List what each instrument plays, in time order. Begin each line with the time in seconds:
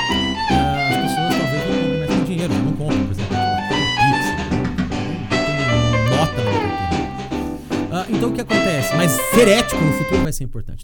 Already playing: fiddle A#5
0.08 upright bass E2, hollow-body jazz guitar C3 G3 B3 E4 G4, fiddle B5, brush sweep, snare
0.36 fiddle A5
0.49 upright bass D2, hollow-body jazz guitar C3 G3 B3 E4 G4, fiddle G5, snare, hi-hat pedal
0.75 fiddle F5, muted upright bass stroke
0.89 upright bass B1, hollow-body jazz guitar C3 G3 B3 E4 G4, fiddle F#5, brush sweep, snare
1.04 fiddle G5
1.16 fiddle F#5
1.28 upright bass C2, hollow-body jazz guitar C3 G3 B3 E4 G4, fiddle E5, snare, hi-hat pedal
1.57 fiddle B4, snare
1.68 upright bass D2, hollow-body jazz guitar D3 G3 C4 D4 G4, brush sweep, snare
2.08 upright bass B1, hollow-body jazz guitar D3 G3 C4 D4 G4, snare, hi-hat pedal
2.37 snare
2.48 upright bass A1, hollow-body jazz guitar D3 G3 C4 D4 G4, brush sweep, snare
2.88 upright bass F#1, hollow-body jazz guitar D3 G3 C4 D4 G4, snare, hi-hat pedal
3.17 snare
3.29 upright bass G1, hollow-body jazz guitar D3 F#3 B3 D4 G4, fiddle F#5, brush sweep, snare
3.58 fiddle A5
3.70 upright bass B1, hollow-body jazz guitar D3 F#3 B3 D4 G4, fiddle B5, snare, hi-hat pedal
3.98 fiddle G#5, snare
4.09 upright bass C2, hollow-body jazz guitar D3 F#3 B3 D4 G4, fiddle A5, snare
4.24 snare
4.37 snare
4.50 upright bass D2, hollow-body jazz guitar D3 F#3 B3 D4 G4, hi-hat pedal, high tom
4.64 high tom
4.78 high tom
4.90 upright bass G2, hollow-body jazz guitar D3 F#3 B3 D4 G4, brush sweep, kick, snare, crash
5.30 upright bass E2, hollow-body jazz guitar D3 F#3 B3 D4 G4, fiddle E5, snare, hi-hat pedal
5.45 snare
5.55 fiddle E5, snare
5.68 upright bass D2, hollow-body jazz guitar D3 F#3 B3, fiddle D5, brush sweep, snare
5.72 hollow-body jazz guitar D4 G4
5.93 fiddle C5
6.06 fiddle D5
6.11 upright bass F#2, hollow-body jazz guitar D3 F#3 B3 D4 G4, snare, hi-hat pedal
6.34 fiddle B4, snare
6.47 fiddle G4, brush sweep, snare
6.51 upright bass E2, hollow-body jazz guitar E3 B3 D4 G4
6.91 upright bass C2, hollow-body jazz guitar E3 B3 D4 G4, snare, hi-hat pedal
7.18 snare
7.31 upright bass D2, hollow-body jazz guitar E3 B3 D4 G4, brush sweep, snare
7.70 upright bass G1, hollow-body jazz guitar E3 B3 D4 G4, snare, hi-hat pedal
7.98 muted upright bass stroke, snare
8.12 upright bass C2, hollow-body jazz guitar C3 E3 A3 E4 G4, brush sweep, snare
8.50 upright bass B1, hollow-body jazz guitar C3 E3 A3 E4 G4, fiddle E5, snare, hi-hat pedal
8.79 fiddle E5, snare
8.91 upright bass A1, hollow-body jazz guitar C3 E3 A3 E4 G4, fiddle D5, brush sweep, snare
9.18 fiddle C5, muted upright bass stroke
9.31 upright bass C2, hollow-body jazz guitar C3 E3 A3 E4 G4, fiddle E5, snare, hi-hat pedal
9.58 fiddle D5, snare
9.71 upright bass D2, hollow-body jazz guitar D3 G3 C4 D4 G4, fiddle C5, brush sweep, snare
10.12 upright bass E2, hollow-body jazz guitar D3 G3 C4 D4 G4, snare, hi-hat pedal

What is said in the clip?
Uh, as pessoas talvez não comprem mais com dinheiro, já não compram, por exemplo, te pago por Pix, eu, não, eu nem não tenho nota na minha carteira mais. Ah, então o que acontece? Mas ser ético no futuro vai ser importante.